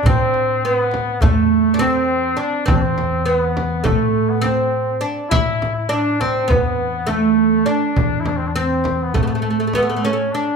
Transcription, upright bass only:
\new Staff \with { instrumentName = "Upright bass" } { \clef bass \time 9/8 \tempo 4. = 68 a,2 e,2 r8 | e,2 a,2 r8 | a,2 e,2 r8 | e,2 a,2 r8 | }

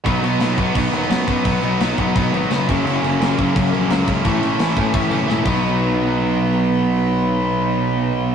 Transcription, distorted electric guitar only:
\new Staff \with { instrumentName = "Distorted electric guitar" } { \clef bass \time 4/4 \key b \major \tempo 4 = 172 <b, fis b dis'>8 <b, fis b dis'>8 <b, fis b dis'>8 <b, fis b dis'>8 <b, fis b dis'>8 <b, fis b dis'>8 <b, fis b dis'>8 <b, fis b dis'>8 | <b, fis b dis'>8 <b, fis b dis'>8 <b, fis b dis'>8 <b, fis b dis'>8 <b, fis b dis'>8 <b, fis b dis'>8 <b, fis b dis'>8 <fis, cis fis ais cis'>8 | <fis, cis fis ais cis'>8 <fis, cis fis ais cis'>8 <fis, cis fis ais cis'>8 <fis, cis fis ais cis'>8 <fis, cis fis ais cis'>8 <fis, cis fis ais cis'>8 <fis, cis fis ais cis'>8 <fis, cis fis ais cis'>8 | <a, e a cis' e'>8 <a, e a cis' e'>8 <a, e a cis' e'>8 <a, e a cis' e'>8 <a, e a cis' e'>8 <a, e a cis' e'>8 <a, e a cis' e'>8 <b, fis b dis'>8~ |
<b, fis b dis'>1~ | <b, fis b dis'>1 | }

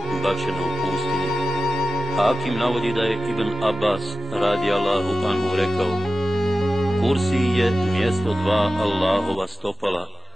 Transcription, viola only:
\new Staff \with { instrumentName = "Viola" } { \time 4/4 \key fis \major \tempo 4 = 53 fis'2 eis'4.~ eis'16 r16 | cis'16 ais16 cis'16 ais16 cis'16 ais16 cis'16 ais16 cis'16 ais16 cis'16 ais16 cis'16 ais16 cis'16 ais16 | }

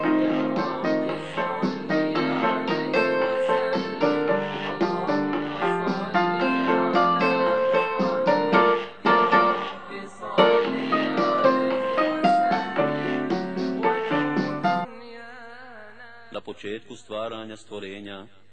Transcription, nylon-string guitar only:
\new Staff \with { instrumentName = "Nylon-string guitar" } { \time 4/4 \key f \mixolydian \tempo 4 = 113 <c ees a c' f'>8 <ees a c' f'>8 <ees a c' f'>8 <ees a c' f'>8 r4 <ees a c' f'>4 | <c ees a c' f'>8 <ees a c' f'>8 <ees a c' f'>8 <ees a c' f'>8 r4 <ees a c' f'>4 | <d g d' g'>8 <g d' g'>8 <d g d' g'>8 <g d' g'>8 r4 <d g d' g'>4 | <c f a c' f'>8 <f a c' f'>8 <f a c' f'>8 <f a c' f'>8 r4 <f a c' f'>4 |
<a bes d'>8 r8 <a bes d'>8 <a bes d'>8 r4. <a bes d'>8 | <c ees a c' f'>8 <ees a c' f'>8 <ees a c' f'>8 <ees a c' f'>8 r4 <a c' f'>4 | <d a c' fis'>8 <a c' fis'>8 <d a c' fis'>8 <a c' fis'>8 r4 <d a c' fis'>4 | }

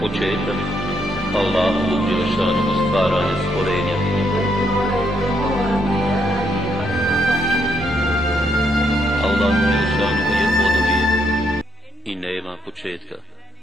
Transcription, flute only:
\new Staff \with { instrumentName = "Flute" } { \time 4/4 \key g \mixolydian \tempo 4 = 62 d'''2 c'''4~ c'''16 e'''16 d'''16 c'''16 | b''4 c'''16 b''16 a''8 g''8. r16 g'''4 | f'''4.~ f'''16 g'''16 a'''2 | }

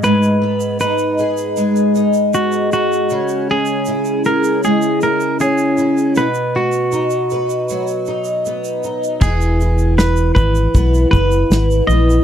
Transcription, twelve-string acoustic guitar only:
\new Staff \with { instrumentName = "Twelve-string acoustic guitar" } { \time 4/4 \key e \lydian \tempo 4 = 78 gis,8 b8 dis'8 gis'8 gis8 dis'8 b8 dis'8 | cis8 cis'8 e'8 gis'8 gis8 e'8 cis'8 e'8 | b,8 b8 dis'8 b'8 fis8 dis'8 b8 dis'8 | e8 e'8 b'8 e'8 b8 b'8 e'8 b8 | }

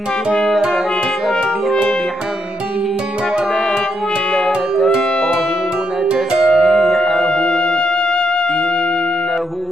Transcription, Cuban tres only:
\new Staff \with { instrumentName = "Cuban tres" } { \time 4/4 \key c \phrygian \tempo 4 = 154 c'8 ees'4 f'4 c'4 g'8~ | g'8 c'4 e'4 g'4 des'8 | des'8 f'4 aes'4 des'4 g'8~ | g'8 c'4 e'4 g'4 c'8 |
<f' c'' ees''>1~ | <f' c'' ees''>1 | }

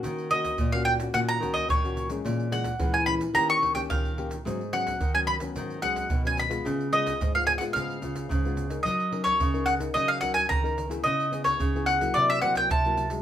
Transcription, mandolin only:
\new Staff \with { instrumentName = "Mandolin" } { \time 4/4 \key ees \minor \tempo 4 = 109 r8 ees''8. f''16 g''8 ges''16 bes''8 ees''16 des''8. r16 | r8 ges''8. aes''16 ces'''8 bes''16 des'''8 g''16 f''8. r16 | r8 ges''8. aes''16 ces'''8 r8 ges''8. aes''16 ces'''8 | r8 ees''8. f''16 aes''16 ges''16 f''4. r8 |
ees''8. des''8. ges''8 ees''16 f''16 ges''16 aes''16 bes''8. r16 | ees''8. des''8. ges''8 d''16 e''16 fis''16 g''16 a''8. r16 | }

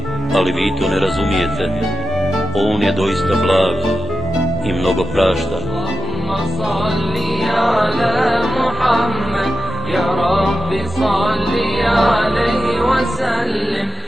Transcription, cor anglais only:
\new Staff \with { instrumentName = "Cor anglais" } { \time 2/4 \key d \lydian \tempo 4 = 119 r2 | r2 | r2 | \key a \minor r2 |
r2 | r2 | r4 d'8 e'8 | b'4 a'8 g'8 |
a'8 e'8 g'8 a'8 | d''4 c''8 b'8 | c''8 g'8 r4 | c''4 b'8 a'8 |
d''4 e'8 f'8 | }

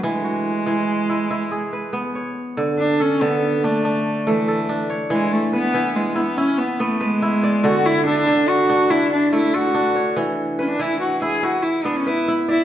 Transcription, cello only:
\new Staff \with { instrumentName = "Cello" } { \time 12/8 \key d \lydian \tempo 4. = 95 gis1~ gis4 r4 | r8 d'8 cis'8 b4 a4. e4. r8 | gis8 a8 b4 gis8 b8 cis'8 b8 a8 gis4. | fis'8 e'8 d'4 fis'4 e'8 d'8 e'8 fis'4. |
r4 cis'16 d'16 e'8 fis'8 gis'8 fis'8 e'8 d'16 cis'16 e'8 r8 e'8 | }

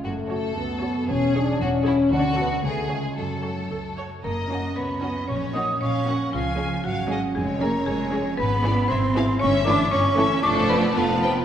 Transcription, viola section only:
\new Staff \with { instrumentName = "Viola section" } { \time 2/4 \key fis \minor \tempo 4 = 116 r8 <fis' cis''>8 r8 <fis' cis''>8 | r8 <gis' cis''>8 r8 <gis' cis''>8 | r8 <fis' a'>8 r8 <gis' cis''>8 | r8 <a' cis''>8 a'8 cis''8 |
\key fis \major r8 cis'8 r8 cis'8 | r8 <ais cis'>8 r8 <ais cis'>8 | r8 <gis cis'>8 r8 <gis cis'>8 | r8 <gis cis'>8 r8 <gis cis'>8 |
\key d \dorian r8 <e b>8 r8 <e b>8 | r8 <e a>8 r8 <e a>8 | <f a>4 <f b>4 | }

